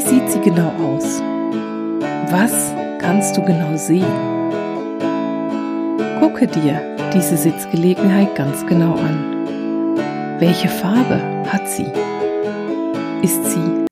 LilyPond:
\new Staff \with { instrumentName = "Steel-string acoustic guitar" } { \time 4/4 \key a \major \tempo 4 = 121 <e, b, e gis b e'>8 <e gis b e'>8 <e gis b e'>8 <a cis' e'>8 <e a cis' e'>4 <e a cis' e'>4 | <d a d' fis'>4 <d a d' fis'>8 <a d' fis'>8 <g, d g b d' g'>4 <g b d' g'>4 | <e, b, e gis b e'>4 <e gis b e'>8 <a cis' e'>8 <e a cis' e'>4 <e a cis' e'>4 | <d a d' fis'>8 <a d' fis'>8 <d a d' fis'>8 <a d' fis'>8 <g, d g b d' g'>4 <g b d' g'>4 |
<e, b, e gis b e'>8 <e gis b e'>8 <e gis b e'>8 <a cis' e'>8 <e a cis' e'>4 <e a cis' e'>4 | <d a d' fis'>4 <d a d' fis'>8 <a d' fis'>8 <g, d g b d' g'>4 <g b d' g'>4 | <e, b, e gis b gis'>8 <e gis b gis'>8 <e gis b gis'>8 <a cis' e'>8 <e a cis' e'>4 <e a cis' e'>4 | }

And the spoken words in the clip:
sieht sie genau aus? Was kannst du genau sehen? Gucke dir diese Sitzgelegenheit ganz genau an. Welche Farbe hat sie? Ist sie